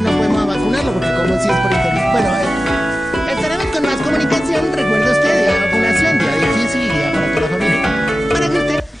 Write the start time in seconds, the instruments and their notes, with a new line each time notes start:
Already playing: upright bass F#2
0.06 nylon-string guitar D3 B3 D4 F#4, cuban tres D4, high bongo
0.30 upright bass E2, nylon-string guitar D3 B3 D4 F#4, high bongo, low bongo
0.53 nylon-string guitar D3 B3 D4 F#4, cuban tres B4, high bongo
0.76 nylon-string guitar B2 E3 G3 B3 E4, clarinet G4, high bongo
1.01 clarinet B4, cuban tres E5, high bongo
1.25 clarinet E5, high bongo
1.48 upright bass B1, cuban tres B4, clarinet G5
1.71 cuban tres E5, clarinet F#5, muted nylon-string guitar stroke, high bongo
1.94 nylon-string guitar E3 G3 B3 E4, cuban tres G4, clarinet E5, high bongo
2.18 upright bass A1, nylon-string guitar E3 G3 B3 E4, clarinet D5, high bongo, low bongo
2.42 nylon-string guitar E3 G3 B3 E4, cuban tres C#4, clarinet B4, high bongo
2.65 nylon-string guitar E3 A3 C#4 E4, cuban tres C#4, high bongo
2.90 high bongo
3.13 cuban tres E4, high bongo
3.37 upright bass E2, cuban tres A4
3.60 muted nylon-string guitar stroke, high bongo
3.83 nylon-string guitar A3 C#4 E4, cuban tres C#4, high bongo
4.00 low bongo
4.06 upright bass D2, nylon-string guitar E3 A3 C#4 E4, clarinet B4
4.16 low bongo
4.30 nylon-string guitar A3 C#4 E4, cuban tres A4, clarinet A4, low bongo
4.55 nylon-string guitar D3 A3 F#4, cowbell
4.79 clarinet D5, cuban tres D5
5.02 cowbell
5.25 upright bass F#2, nylon-string guitar A3 C#4 F#4, cuban tres A4
5.48 clarinet C#5, cuban tres D5, muted nylon-string guitar stroke, cowbell
5.72 nylon-string guitar A3 C#4 F#4, cuban tres A4
5.95 upright bass A1, nylon-string guitar D3 A3 C#4 F#4, cowbell
6.19 cuban tres C#4, clarinet C#5
6.42 nylon-string guitar E3 G3 C#4 E4, cuban tres C#4, cowbell
6.90 cuban tres E4, cowbell
7.13 upright bass E2, nylon-string guitar G3 C#4 E4, clarinet B4, cuban tres C#5
7.37 clarinet A4, muted nylon-string guitar stroke, cowbell
7.60 upright bass E2, nylon-string guitar G3 C#4 E4, cuban tres G4, clarinet C#5
7.83 upright bass D2, nylon-string guitar E3 G3 C#4 E4, cuban tres C#4, clarinet B4, cowbell
8.08 cuban tres A4, clarinet A4, cowbell
8.30 nylon-string guitar D3 A3 F#4, cowbell
8.55 cuban tres D5, clarinet D5